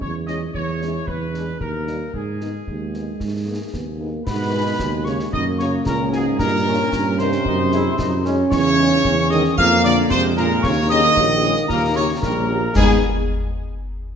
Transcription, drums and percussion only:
0.01 concert bass drum
0.28 snare
0.55 concert bass drum
0.82 snare
1.08 concert bass drum
1.34 snare
1.61 concert bass drum
1.87 snare
2.14 concert bass drum
2.41 snare
2.67 concert bass drum
2.94 snare
3.20 concert bass drum, snare
3.74 concert bass drum, snare
4.27 concert bass drum, snare, crash
4.79 concert bass drum, snare
5.06 snare
5.20 snare
5.33 concert bass drum
5.60 snare
5.86 concert bass drum, snare
6.13 snare
6.39 concert bass drum, snare
6.92 concert bass drum, snare
7.19 snare
7.32 snare
7.45 concert bass drum
7.72 snare
7.99 concert bass drum, snare
8.25 snare
8.52 concert bass drum, snare, crash
9.05 concert bass drum, snare
9.31 snare
9.45 snare
9.58 concert bass drum
9.85 snare
10.11 concert bass drum, snare
10.37 snare
10.64 concert bass drum, snare
11.17 concert bass drum, snare
11.43 snare
11.57 snare
11.70 concert bass drum, snare
12.23 concert bass drum, snare
12.75 concert bass drum, snare, crash

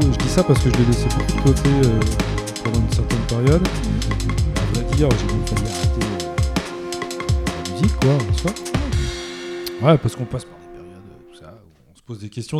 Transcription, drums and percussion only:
0.01 kick, closed hi-hat
0.20 cross-stick, snare, closed hi-hat
0.38 closed hi-hat
0.56 kick, cross-stick, closed hi-hat
0.60 closed hi-hat
0.74 snare, closed hi-hat
0.92 closed hi-hat, shaker
1.10 closed hi-hat, shaker
1.20 cross-stick
1.29 closed hi-hat, shaker
1.38 cross-stick
1.47 kick, closed hi-hat
1.56 shaker
1.65 cross-stick, snare, closed hi-hat
1.83 closed hi-hat
2.01 kick, cross-stick, closed hi-hat
2.06 closed hi-hat
2.11 shaker
2.20 snare, closed hi-hat
2.38 cross-stick, closed hi-hat
2.47 shaker
2.56 closed hi-hat
2.65 cross-stick
2.74 kick, closed hi-hat
2.92 kick, closed hi-hat
3.11 cross-stick, snare, closed hi-hat, shaker
3.29 closed hi-hat
3.47 kick, cross-stick, closed hi-hat
3.52 closed hi-hat
3.65 snare, closed hi-hat
3.75 shaker
3.84 closed hi-hat
4.02 closed hi-hat
4.11 cross-stick
4.20 closed hi-hat
4.29 cross-stick
4.38 kick, closed hi-hat
4.56 cross-stick, snare, closed hi-hat, shaker
4.75 closed hi-hat
4.92 kick, cross-stick, closed hi-hat
4.97 closed hi-hat
5.11 snare, closed hi-hat
5.29 cross-stick, closed hi-hat
5.47 closed hi-hat
5.57 cross-stick, shaker
5.65 closed hi-hat
5.68 closed hi-hat
5.70 closed hi-hat
5.72 closed hi-hat
5.75 closed hi-hat, shaker
5.77 closed hi-hat
5.79 closed hi-hat
5.81 kick, closed hi-hat
5.83 closed hi-hat
6.01 cross-stick, snare, closed hi-hat, shaker
6.20 closed hi-hat
6.38 kick, cross-stick, closed hi-hat
6.43 closed hi-hat
6.56 snare, closed hi-hat
6.66 shaker
6.92 closed hi-hat
7.02 cross-stick
7.11 closed hi-hat
7.20 cross-stick
7.29 kick, closed hi-hat
7.47 cross-stick, snare, closed hi-hat, shaker
7.65 closed hi-hat
7.83 kick, cross-stick, closed hi-hat
7.88 closed hi-hat
8.02 snare, closed hi-hat
8.20 cross-stick, closed hi-hat
8.29 kick
8.38 closed hi-hat
8.48 cross-stick, shaker
8.56 closed hi-hat
8.66 shaker
8.74 kick, snare
8.92 kick, crash

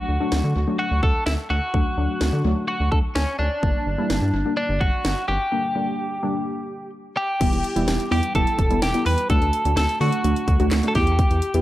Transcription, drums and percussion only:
0.32 snare
1.03 kick
1.27 snare
1.74 kick
2.21 snare
2.92 kick
3.16 snare
3.63 kick
4.10 snare
4.81 kick
5.05 snare
7.41 kick, closed hi-hat, crash
7.53 closed hi-hat
7.64 closed hi-hat
7.76 closed hi-hat
7.88 snare, closed hi-hat
8.00 closed hi-hat
8.12 open hi-hat
8.23 closed hi-hat
8.35 kick, closed hi-hat
8.47 closed hi-hat
8.59 kick, closed hi-hat
8.71 closed hi-hat
8.82 snare, closed hi-hat
8.94 closed hi-hat
9.06 open hi-hat
9.18 closed hi-hat
9.30 kick, closed hi-hat
9.42 closed hi-hat
9.53 closed hi-hat
9.65 closed hi-hat
9.77 snare, closed hi-hat
9.89 closed hi-hat
10.01 open hi-hat
10.12 closed hi-hat
10.24 closed hi-hat
10.36 closed hi-hat
10.48 kick, closed hi-hat
10.60 closed hi-hat
10.71 snare, clap, closed hi-hat
10.83 closed hi-hat
10.95 kick, open hi-hat
11.07 closed hi-hat
11.19 kick, closed hi-hat
11.31 closed hi-hat
11.42 closed hi-hat
11.54 closed hi-hat

